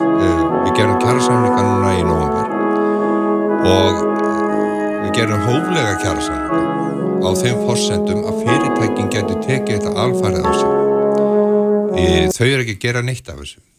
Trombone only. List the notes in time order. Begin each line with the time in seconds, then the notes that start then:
Already playing: E3
0.50 B3
1.98 A3
2.47 G#3
6.50 E3
6.99 F#3
7.48 G#3
8.23 A3
8.47 B3
9.21 A3
9.45 G#3
9.95 F#3
10.44 G#3
11.89 F#3